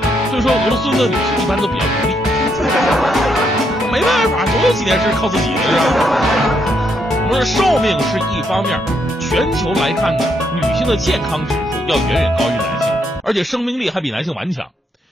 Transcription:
<<
  \new Staff \with { instrumentName = "Clean electric guitar" } { \time 5/4 \key a \major \tempo 4 = 136 gis'4 e''8 cis''8 fis'8 gis'4 b'8 cis''8 a'8 | a'4 fis''8 d''8 gis'8 a'4 b'8 cis''8 a'8 | gis'4 e''8 cis''8 fis'8 gis'4 b'8 cis''8 a'8 | b'4 a'8 fis'8 gis'8 e''4 cis''8 e''8 cis''8 |
b'4 a'8 fis'8 gis'8 e''4 cis''8 e''8 cis''8 | b'4 gis'8 fis'8 gis'8 e''4 cis''8 e''8 cis''8 | }
  \new Staff \with { instrumentName = "Overdriven electric guitar" } { \time 5/4 \key a \major <a cis' e' a'>8 r8 <a cis' e' a'>8 r4 <a cis' e' a'>8 r4 <a cis' e' a'>8 r8 | <a d' fis' a'>8 r8 <a d' fis' a'>8 r4 <a d' fis' a'>8 r4 <a d' fis' a'>8 r8 | <a cis' e' a'>8 r8 <a cis' e' a'>8 r4 <a cis' e' a'>8 r4 <a cis' e' a'>8 r8 | r1 r4 |
r1 r4 | r1 r4 | }
  \new Staff \with { instrumentName = "Clean electric guitar" } { \time 5/4 \key a \major << { cis'8 e'8 cis'8 e'8 cis'8 gis'8 e'4 cis'8 e'8 | cis'8 fis'8 cis'8 fis'8 cis'8 a'8 fis'4 cis'8 fis'8 | cis'8 cis'16 e'16 cis'8 e'8 cis'8 gis'8 e'4 cis'8 e'8 | r4 cis'8 gis'8 e'8 fis'8 e'2 |
r4 b8 b'8 d'8 a'8 d'2 | <e b e' gis'>4 b8 gis'8 e'8 gis'8 cis'16 e'4.~ e'16 | } \\ { <a, e>4 e4. e,4. a,4 | d4 fis4. a,4. d4 | a,4 e4. e,4. a,4 | a,8 e2. e8 a,8 e8 |
e,8 e2. e8 a,8 b,8 | cis8 e2. e8 cis8 e8 | } >> }
  \new Staff \with { instrumentName = "Upright bass" } { \clef bass \time 5/4 \key a \major a,8. cis,8 a,8 r16 a,,16 r16 cis,8. cis,16 r16 a,8. a,,8 | d,8 r16 d,16 r16 d,8 r16 a,,8 fis,8 r16 d,8 d,8. d,16 r16 | a,,8. cis,8 a,8 r16 a,,16 r16 cis,8. cis,16 r16 a,8. a,,8 | a,,8. a,,8 a,,8. gis,,8 cis,8 a,,8. a,16 r16 a,8 a,16 |
e,,8 r16 e,,8 gis,,8. e,,16 r16 b,,8 r16 d,8. b,,8 b,,8 | cis,8. cis,8 cis,8. b,,8 e,8 cis,8. cis16 r16 cis8 cis16 | }
  \new DrumStaff \with { instrumentName = "Drums" } \drummode { \time 5/4 <hh bd>8 hh8 <hh bd>8 <hh bd>8 <hh sn>8 <hh sn>8 <hh sn>8 hh8 <hh bd>8 <hh bd>8 | <hh bd>8 hh8 hh8 <hh bd>8 <hh sn>8 <hh sn>8 <hh sn>8 hh8 hh8 hh8 | <hh bd>8 hh8 <hh bd>8 <hh bd>8 <hh sn>8 hh8 <hh sn>8 hh8 \tuplet 3/2 { <bd sn>8 toml8 tomfh8 } | <hh bd>8 hh8 <hh bd>8 hh8 <hh sn>8 <hh bd sn>8 <hh sn>8 hh8 hh8 hh8 |
<hh bd>8 hh8 <hh bd>8 <hh bd>8 <hh sn>8 hh8 <hh sn>8 hh8 <hh bd>8 <hh bd>8 | <hh bd>8 hh8 <hh bd>8 hh8 <hh sn>8 <hh bd>8 <hh sn>8 <hh sn>8 hh8 hh8 | }
>>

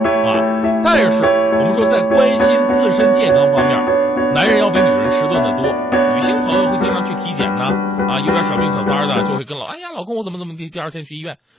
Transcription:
\new Staff \with { instrumentName = "Grand piano" } { \time 4/4 \key b \minor \tempo 4 = 102 << { r1 | r1 | r2. b''16 g''8. | r1 | } \\ { <a e' g' cis''>8 <a e' g' a'>8 <a e' g' e''>8 <a e' g' cis''>8 <a e' g' cis''>8 <a e' g' cis''>8 <a e' g' cis''>8 <a e' g' cis''>8 | <b d' fis' cis''>8 <b d' fis' cis''>8 <b d' fis' cis''>8 <b d' fis' cis''>8 <b d' fis' cis''>8 <b d' fis' cis''>8 <b d' fis' cis''>8 <b d' fis' cis''>8 | <b d' fis' cis''>8 <b d' fis' cis''>8 <b d' fis' e''>8 <b d' fis' d''>8 <b d' fis' cis''>8 <b d' fis' cis''>8 <b d' fis' cis''>8 <g d' fis' bes' b'>8~ | <g d' fis' bes' b'>8 <g d' fis' b'>8 <g d' fis' b'>8 <g d' fis' b'>8 <g d' fis' b'>8 <g d' fis' b'>8 <g d' fis' b'>8 <g d' fis' b'>8 | } >> }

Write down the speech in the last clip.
啊。但是我们说在关心自身健康方面，男人要比女人迟钝的多。女性朋友会经常去体检呢，啊，有点小病小灾的就会跟老哎呀老公我怎么怎么地，第二天去医院。